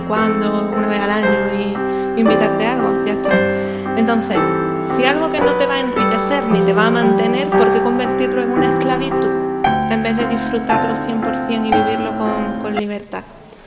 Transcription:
0.00 1.28 F2 soft
0.00 0.15 C4 soft
0.00 0.15 A4 soft
0.00 0.18 C5 medium
0.16 0.68 A3 soft
0.16 0.69 C4 soft
0.16 0.71 A4 medium
0.72 1.21 C4 soft
0.72 1.21 A4 soft
1.23 1.75 C2 soft
1.23 2.27 C5 medium
1.75 2.23 C4 soft
1.75 2.24 G4 soft
2.26 2.76 E3 soft
2.26 2.76 C4 soft
2.26 2.76 G4 soft
2.26 3.24 D5 medium
2.79 3.28 C4 soft
2.79 3.28 G4 soft
3.25 3.32 D5 medium
3.31 3.83 G2 soft
3.31 4.36 C5 medium
3.85 4.33 C4 soft
3.85 4.33 G4 soft
4.35 4.85 E3 soft
4.35 4.86 C4 soft
4.35 4.86 G4 soft
4.35 5.43 A4 medium
4.90 5.40 C4 soft
4.90 5.40 G4 soft
5.38 5.93 B1 soft
5.38 5.96 B4 medium
5.96 6.47 G3 soft
5.96 6.47 G4 soft
5.96 7.54 A4 medium
6.50 6.99 F3 soft
6.50 6.99 G3 soft
6.50 6.99 G4 soft
7.02 7.50 G3 soft
7.02 7.50 G4 soft
7.52 8.04 C2 medium
7.52 8.04 G4 medium
8.04 8.54 C4 soft
8.04 8.54 G4 soft
8.56 9.08 E3 soft
8.56 9.08 C4 soft
8.56 9.08 G4 soft
9.11 9.63 C4 soft
9.11 9.63 G4 soft
9.64 10.18 D2 soft
9.64 10.71 G5 medium
10.19 10.67 C4 soft
10.19 10.68 F4 soft
10.69 11.18 D3 soft
10.69 11.18 C4 soft
10.69 11.19 F4 soft
10.69 11.72 A5 medium
11.22 11.70 C4 soft
11.22 11.70 F4 soft
11.72 12.24 A2 soft
11.72 12.78 G5 medium
12.26 12.75 C4 soft
12.26 12.75 F4 soft

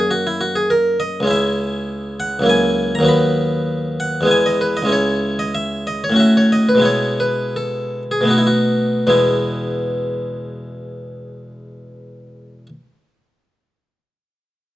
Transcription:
0.00 1.20 F#2 medium
0.00 1.21 A#3 soft
0.00 1.22 C#4 soft
0.00 0.11 G#4 medium
0.11 0.25 F#4 medium
0.27 0.41 E4 medium
0.41 0.55 F#4 medium
0.56 0.70 G#4 medium
0.70 1.00 A#4 medium
1.00 1.29 D#5 medium
1.20 2.38 C#2 medium
1.20 2.41 G#3 soft
1.25 2.42 C#4 soft
1.25 2.43 E4 soft
1.31 2.19 E5 medium
2.20 2.44 F#5 medium
2.39 3.01 C#2 medium
2.39 2.99 F#3 soft
2.39 3.03 A#3 soft
2.46 3.04 E4 soft
2.46 2.93 G#5 medium
2.95 4.21 D#2 medium
2.95 3.09 A#5 medium
3.00 4.22 F#3 soft
3.00 4.23 B3 soft
3.05 4.24 F#4 soft
3.05 3.99 B5 medium
4.00 4.30 F#5 medium
4.21 4.84 E2 soft
4.21 4.84 G#3 soft
4.25 4.86 B3 soft
4.25 4.87 E4 soft
4.31 4.45 G#5 medium
4.46 4.60 D#5 medium
4.61 4.76 B4 medium
4.77 4.91 D#5 medium
4.82 6.10 C#2 soft
4.82 6.11 G#3 soft
4.86 6.12 C#4 soft
4.86 6.13 E4 soft
4.92 5.38 C#5 medium
5.39 5.54 D#5 medium
5.55 5.86 E5 medium
5.87 6.03 D#5 medium
6.04 6.19 C#5 medium
6.10 6.78 A2 soft
6.10 6.79 A3 soft
6.14 6.80 C#4 soft
6.14 6.81 F#4 soft
6.20 6.35 E5 medium
6.37 6.52 C#5 medium
6.52 6.68 D#5 medium
6.69 6.85 B4 medium
6.75 8.20 B2 soft
6.75 8.21 G#3 soft
6.80 8.22 B3 soft
6.80 8.23 E4 soft
6.85 7.19 C#5 medium
7.20 7.55 B4 medium
7.56 8.02 A4 medium
8.11 8.29 G#4 soft
8.21 9.02 B2 soft
8.21 9.03 A3 soft
8.25 9.04 B3 soft
8.25 9.05 D#4 soft
8.30 8.38 F#4 soft
8.38 8.46 E4 soft
8.47 9.09 F#4 soft
9.07 12.66 E2 soft
9.07 12.66 B2 soft
9.07 12.67 G#3 soft
9.07 12.67 B3 soft
9.07 12.69 E4 soft

